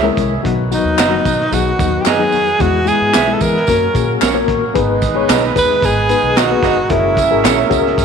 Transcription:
Already playing: tonewheel organ E3 G#3 C#4
0.03 reed electric piano G#3 C#4 E4 A#4
0.17 upright bass C2, kick, closed hi-hat, tambourine
0.43 upright bass B1, tonewheel organ D#3 F#3 B3, reed electric piano F#3 B3 D#4 F#4, kick, closed hi-hat
0.71 reed electric piano F#3 B3 D#4 F#4, tenor saxophone D#4, closed hi-hat, tambourine
0.84 upright bass D#2
0.98 upright bass F#1, clean electric guitar D#4 F#4 B4 D#5, snare, clap, closed hi-hat, tambourine
1.10 reed electric piano F#3 B3 D#4 F#4
1.25 upright bass B2, kick, closed hi-hat, tambourine
1.40 snare
1.52 upright bass B1, reed electric piano F#3 B3 D#4 G#4, tenor saxophone F#4, closed hi-hat, tambourine
1.78 upright bass D#2, reed electric piano F#3 B3 D#4 F#4, kick, closed hi-hat, tambourine
2.01 tenor saxophone G4
2.05 upright bass F#2, clean electric guitar D#4 F#4 B4 D#5, tenor saxophone G#4, snare, clap, closed hi-hat, tambourine
2.19 reed electric piano F#3 B3 D#4 G#4
2.32 upright bass F2, open hi-hat, tambourine
2.58 upright bass E2, tonewheel organ E3 G#3 B3, reed electric piano G#3 B3 E4 G#4, tenor saxophone F#4, kick, closed hi-hat, tambourine
2.85 reed electric piano G#3 B3 E4 G#4, tenor saxophone G#4, closed hi-hat, tambourine
3.01 upright bass G#2
3.13 upright bass B1, clean electric guitar E4 G#4 B4 E5, snare, clap, closed hi-hat, tambourine
3.27 reed electric piano G#3 B3 E4 G#4, snare
3.33 tenor saxophone A4
3.41 upright bass E3, tenor saxophone A#4, kick, closed hi-hat, tambourine
3.56 snare
3.67 upright bass F#2, tonewheel organ F#3 A#3 C#4, reed electric piano A#3 C#4 F#4 A#4, kick, closed hi-hat, tambourine
3.94 upright bass A#2, reed electric piano A#3 C#4 F#4 G#4, kick, closed hi-hat, tambourine
4.21 upright bass A#1, clean electric guitar C#4 F#4 A#4 C#5, snare, clap, closed hi-hat, tambourine
4.34 reed electric piano A#3 C#4 F#4 A#4
4.48 upright bass A1, kick, closed hi-hat
4.74 upright bass G#1, tonewheel organ D#3 G#3 B3, horn section G#3 D#4 B4, reed electric piano B3 D#4 G#4 B4, kick, closed hi-hat, tambourine
5.02 kick, closed hi-hat, tambourine
5.14 upright bass A#1, reed electric piano B3 D#4 G#4 C#5
5.28 upright bass B1, clean electric guitar D#4 G#4 B4 D#5, snare, clap, closed hi-hat, tambourine
5.43 snare
5.55 upright bass D#2, reed electric piano B3 D#4 G#4 B4, tenor saxophone B4, kick, closed hi-hat, tambourine
5.71 snare
5.82 upright bass G#1, tenor saxophone G#4, kick, closed hi-hat, tambourine
6.09 reed electric piano B3 D#4 G#4 B4, closed hi-hat, tambourine
6.22 upright bass B1
6.36 clean electric guitar D#4 G#4 B4 D#5, tenor saxophone F#4, snare, clap, closed hi-hat, tambourine
6.51 reed electric piano B3 D#4 G#4 B4
6.62 upright bass G1, clean electric guitar D#4 G#4 B4 D#5, kick, closed hi-hat, tambourine
6.88 upright bass F#1, tonewheel organ F#3 A#3, horn section C#4 A#4 E5, reed electric piano C#4 F#4 G#4 A#4, tenor saxophone E4, kick, closed hi-hat
7.17 kick, closed hi-hat, tambourine
7.30 upright bass G#1, reed electric piano C#4 F#4 G#4 A#4
7.44 upright bass A#1, clean electric guitar A#3 C#4 G#4 C#5, snare, clap, closed hi-hat, tambourine
7.70 upright bass C#2, reed electric piano C#4 F#4 G#4 A#4, kick, closed hi-hat, tambourine
7.86 snare
7.98 upright bass F#2, kick, closed hi-hat, tambourine

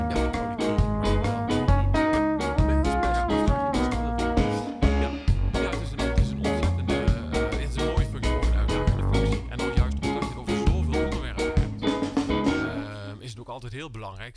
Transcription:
Already playing: upright bass D#2, trombone A#3
0.14 upright bass B1, clean electric guitar A#3 D#4 F#4 A#4, upright piano D#4 F#4 A#4, closed hi-hat
0.33 upright bass A#1, trombone A#3, cross-stick, closed hi-hat
0.59 trombone G#3, clean electric guitar A#3 D#4 F#4 A#4, upright piano D#4 F#4 A#4, closed hi-hat
0.78 upright bass G#1, kick, closed hi-hat
1.03 upright bass F#1, clean electric guitar B3 D#4 G#4 B4, upright piano D#4 G#4 B4, closed hi-hat
1.22 upright bass G#1, trombone A#3, cross-stick, closed hi-hat
1.48 upright bass F1, clean electric guitar B3 D#4 G#4 B4, trombone B3, upright piano D#4 G#4 B4, closed hi-hat
1.68 upright bass F#1, trombone C#4, kick, closed hi-hat
1.93 upright bass A#1, clean electric guitar A#3 C#4 F#4 A#4, upright piano C#4 F#4 A#4, trombone D#4, closed hi-hat
2.13 upright bass C#2, cross-stick, closed hi-hat
2.39 clean electric guitar A#3 C#4 F#4 A#4, upright piano C#4 F#4 A#4, trombone C#4, closed hi-hat
2.57 upright bass C#2, trombone D#4, kick, closed hi-hat
2.83 upright bass B1, clean electric guitar G#3 C#4 F4 G#4, upright piano C#4 F4 G#4, trombone F4, closed hi-hat
3.03 upright bass A#1, cross-stick, closed hi-hat
3.28 upright bass C#2, clean electric guitar G#3 C#4 F4 G#4, upright piano C#4 F4 G#4, trombone D#4, open hi-hat
3.47 upright bass D#2, trombone C#4, kick, closed hi-hat
3.73 upright bass B1, clean electric guitar A#3 D#4 F#4 A#4, trombone B3, upright piano D#4 F#4 A#4, closed hi-hat
3.91 upright bass A#1, trombone A#3, cross-stick, closed hi-hat
4.18 clean electric guitar A#3 D#4 F#4 A#4, upright piano D#4 F#4 A#4, closed hi-hat
4.37 upright bass G#1, clean electric guitar G#3 B3 D#4 G#4, upright piano D#4 G#4 B4, kick, snare, crash
4.82 upright bass C#2, clean electric guitar G#3 C#4 F4 G#4, upright piano F4 G#4 C#5, kick, snare, crash
5.28 upright bass F#1, kick, closed hi-hat
5.53 upright bass A#1, clean electric guitar A#3 C#4 F#4 A#4, upright piano F#4 A#4 C#5, closed hi-hat
5.72 upright bass G#1, muted clean electric guitar stroke, cross-stick, closed hi-hat
5.98 upright bass A#1, clean electric guitar A#3 C#4 F#4 A#4, upright piano F#4 A#4 C#5, closed hi-hat
6.18 upright bass C#2, kick, closed hi-hat
6.43 upright bass D#2, clean electric guitar G#3 C#4 F4 G#4, upright piano F4 G#4 C#5, closed hi-hat
6.62 upright bass F2, muted clean electric guitar stroke, cross-stick, closed hi-hat
6.88 upright bass C#2, clean electric guitar G#3 C#4 F4 G#4, upright piano F4 G#4 C#5, closed hi-hat
7.08 upright bass D#2, kick, closed hi-hat
7.32 upright bass B1, clean electric guitar A#3 D#4 F#4 A#4, upright piano D#4 F#4 A#4, closed hi-hat
7.51 upright bass A#1, muted clean electric guitar stroke, cross-stick, closed hi-hat
7.77 clean electric guitar A#3 D#4 F#4 A#4, upright piano D#4 F#4 A#4, closed hi-hat
7.97 upright bass G#1, kick, closed hi-hat
8.23 upright bass B1, clean electric guitar B3 D#4 G#4 B4, upright piano D#4 G#4 B4, closed hi-hat
8.42 upright bass A#1, cross-stick, closed hi-hat
8.68 upright bass F1, clean electric guitar B3 D#4 G#4 B4, upright piano D#4 G#4 B4, closed hi-hat
8.87 upright bass F#1, kick, closed hi-hat
9.12 upright bass G#1, clean electric guitar A#3 C#4 F#4 A#4, upright piano C#4 F#4 A#4, closed hi-hat
9.32 upright bass A#1, muted clean electric guitar stroke, cross-stick, closed hi-hat
9.58 clean electric guitar A#3 C#4 F#4 A#4, upright piano C#4 F#4 A#4, closed hi-hat
9.77 upright bass C#2, kick, closed hi-hat
10.02 upright bass B1, clean electric guitar G#3 C#4 F4 G#4, upright piano C#4 F4 G#4, closed hi-hat
10.21 upright bass A#1, muted clean electric guitar stroke, cross-stick, closed hi-hat
10.47 upright bass C#2, clean electric guitar G#3 C#4 F4 G#4, upright piano C#4 F4 G#4, closed hi-hat
10.66 upright bass D#2, kick, closed hi-hat
10.92 upright bass C#2, clean electric guitar A#3 D#4 F#4 A#4, upright piano D#4 F#4 A#4, closed hi-hat
11.11 upright bass A#1, muted clean electric guitar stroke, cross-stick, closed hi-hat
11.37 clean electric guitar A#3 D#4 F#4 A#4, upright piano D#4 F#4 A#4, closed hi-hat
11.57 upright bass G#1, kick, snare
11.82 clean electric guitar B3 D#4 G#4 B4, upright piano D#4 G#4 B4
11.87 snare
12.02 upright bass F#1, snare
12.17 snare
12.28 upright bass C#2, clean electric guitar B3 D#4 G#4 B4, upright piano D#4 G#4 B4
12.46 upright bass D#2, clean electric guitar A#3 D#4 F#4 A#4, upright piano D#4 F#4 A#4, snare, crash

